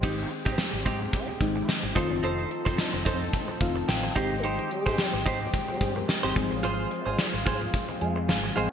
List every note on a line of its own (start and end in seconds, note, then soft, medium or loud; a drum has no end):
0.03 0.24 G#1 medium
0.03 0.71 D#3 medium
0.03 0.71 G#3 medium
0.03 1.94 G#3 medium
0.03 0.29 C4 medium
0.03 1.94 C4 medium
0.03 0.72 C4 medium
0.03 0.29 D#4 medium
0.03 1.94 G4 medium
0.03 0.72 G4 medium
0.03 0.29 G4 medium
0.03 kick loud
0.03 crash medium
0.30 muted clean electric guitar stroke soft
0.30 closed hi-hat medium
0.45 0.55 G#1 medium
0.45 0.59 C4 medium
0.45 0.58 D#4 medium
0.45 0.58 G4 medium
0.45 kick medium
0.58 snare loud
0.58 closed hi-hat medium
0.73 0.82 G#1 medium
0.73 muted clean electric guitar stroke soft
0.85 1.07 G#2 loud
0.85 1.04 C4 medium
0.85 1.01 D#4 medium
0.85 1.00 G4 medium
0.85 kick medium
0.85 closed hi-hat medium
1.01 muted clean electric guitar stroke soft
1.13 muted clean electric guitar stroke soft
1.13 kick medium
1.13 closed hi-hat medium
1.28 muted clean electric guitar stroke soft
1.40 1.61 G#1 medium
1.40 1.75 D#3 medium
1.40 1.75 G#3 medium
1.40 1.75 C4 medium
1.40 1.75 D#4 medium
1.40 kick medium
1.40 closed hi-hat medium
1.56 muted clean electric guitar stroke soft
1.68 muted clean electric guitar stroke soft
1.68 snare loud
1.68 closed hi-hat medium
1.83 1.93 G#1 medium
1.83 muted clean electric guitar stroke soft
1.95 2.07 F1 medium
1.95 2.84 D#3 medium
1.95 4.14 F3 medium
1.95 2.84 A3 medium
1.95 4.14 C4 medium
1.95 2.85 C4 medium
1.95 2.14 D#4 medium
1.95 4.14 D#4 medium
1.95 2.85 F4 medium
1.95 4.14 A4 medium
1.95 2.11 A4 medium
1.95 2.09 C5 medium
1.95 kick medium
1.95 closed hi-hat medium
2.11 2.20 F#1 medium
2.11 muted clean electric guitar stroke soft
2.23 2.44 F1 medium
2.23 2.49 D#4 medium
2.23 2.49 A4 medium
2.23 2.49 C5 medium
2.23 closed hi-hat medium
2.39 closed hi-hat soft
2.50 muted clean electric guitar stroke soft
2.50 closed hi-hat medium
2.65 2.76 F1 medium
2.65 2.79 D#4 soft
2.65 2.78 A4 medium
2.65 2.78 C5 medium
2.65 kick medium
2.78 snare loud
2.78 closed hi-hat medium
2.93 3.03 F1 medium
2.93 muted clean electric guitar stroke soft
3.05 3.27 F2 loud
3.05 3.24 D#4 medium
3.05 3.21 A4 medium
3.05 3.19 C5 medium
3.05 kick medium
3.05 closed hi-hat medium
3.21 muted clean electric guitar stroke soft
3.21 closed hi-hat soft
3.33 muted clean electric guitar stroke soft
3.33 kick medium
3.33 closed hi-hat medium
3.48 muted clean electric guitar stroke soft
3.61 3.81 F1 medium
3.61 3.95 D#3 medium
3.61 3.95 A3 medium
3.61 3.95 C4 medium
3.61 3.95 F4 medium
3.61 3.87 F5 medium
3.61 kick medium
3.61 closed hi-hat medium
3.76 muted clean electric guitar stroke soft
3.88 4.09 A1 medium
3.88 4.40 G5 medium
3.88 muted clean electric guitar stroke soft
3.88 snare loud
3.88 closed hi-hat medium
4.03 muted clean electric guitar stroke soft
4.15 4.57 G#1 medium
4.15 5.04 D#3 medium
4.15 5.04 G#3 medium
4.15 8.69 G#3 medium
4.15 5.05 C4 medium
4.15 8.69 C4 medium
4.15 4.34 D#4 medium
4.15 6.34 G4 medium
4.15 4.31 G4 medium
4.15 5.05 G4 loud
4.15 4.30 C5 loud
4.15 kick loud
4.15 open hi-hat medium
4.31 muted clean electric guitar stroke soft
4.43 4.69 D#4 medium
4.43 4.69 G4 medium
4.43 4.70 C5 medium
4.43 closed hi-hat medium
4.59 closed hi-hat medium
4.71 muted clean electric guitar stroke soft
4.71 closed hi-hat medium
4.86 4.96 G#1 medium
4.86 4.99 D#4 soft
4.86 4.99 G4 medium
4.86 4.98 C5 medium
4.86 kick medium
4.98 snare loud
4.98 closed hi-hat medium
5.13 5.23 G#1 medium
5.13 muted clean electric guitar stroke soft
5.26 5.47 G#2 medium
5.26 5.44 D#4 medium
5.26 5.41 G4 medium
5.26 5.40 C5 medium
5.26 kick medium
5.26 closed hi-hat medium
5.41 muted clean electric guitar stroke soft
5.53 muted clean electric guitar stroke soft
5.53 kick medium
5.53 closed hi-hat medium
5.69 muted clean electric guitar stroke soft
5.81 6.02 G2 medium
5.81 5.96 G#4 medium
5.81 5.96 C5 medium
5.81 kick medium
5.81 closed hi-hat medium
5.96 6.07 G4 medium
5.96 6.08 A#4 medium
5.96 muted clean electric guitar stroke soft
6.08 6.23 D#4 medium
6.08 6.23 G4 medium
6.08 muted clean electric guitar stroke soft
6.08 snare loud
6.08 closed hi-hat medium
6.23 6.33 G1 medium
6.23 6.35 C4 medium
6.23 6.50 D#4 medium
6.23 6.35 D#4 medium
6.23 6.36 G4 medium
6.23 6.36 C5 medium
6.35 6.48 G#1 medium
6.35 7.24 F3 medium
6.35 7.25 G#3 medium
6.35 7.25 C4 medium
6.35 8.69 F4 medium
6.35 7.25 G#4 loud
6.35 muted clean electric guitar stroke soft
6.35 kick medium
6.35 open hi-hat medium
6.51 6.61 A1 medium
6.51 muted clean electric guitar stroke soft
6.63 6.84 G#1 loud
6.63 6.89 F4 medium
6.63 6.89 G#4 medium
6.63 6.90 C5 medium
6.63 closed hi-hat loud
6.91 muted clean electric guitar stroke soft
6.91 closed hi-hat medium
7.06 7.16 G#1 medium
7.06 7.19 F4 soft
7.06 7.19 G#4 medium
7.06 7.18 C5 medium
7.19 snare loud
7.19 closed hi-hat medium
7.33 7.43 G#1 medium
7.33 muted clean electric guitar stroke soft
7.46 7.67 G#2 loud
7.46 7.64 F4 medium
7.46 7.61 G#4 medium
7.46 7.60 C5 medium
7.46 kick medium
7.46 closed hi-hat medium
7.61 muted clean electric guitar stroke soft
7.61 closed hi-hat medium
7.74 muted clean electric guitar stroke soft
7.74 kick medium
7.74 closed hi-hat medium
7.89 muted clean electric guitar stroke soft
8.01 8.31 F2 medium
8.01 8.35 F3 medium
8.01 8.35 G#3 medium
8.01 8.36 C4 medium
8.01 8.36 G#4 medium
8.01 8.27 G#5 medium
8.01 closed hi-hat medium
8.16 muted clean electric guitar stroke soft
8.29 8.50 G#1 medium
8.29 8.54 F5 medium
8.29 muted clean electric guitar stroke soft
8.29 snare loud
8.29 closed hi-hat medium
8.44 muted clean electric guitar stroke soft
8.56 8.69 A1 medium
8.56 8.69 F3 medium
8.56 8.69 G#3 medium
8.56 8.69 C4 medium
8.56 8.69 F4 medium
8.56 8.69 G#4 medium
8.56 8.69 C5 medium
8.56 8.69 D#5 medium
8.56 open hi-hat medium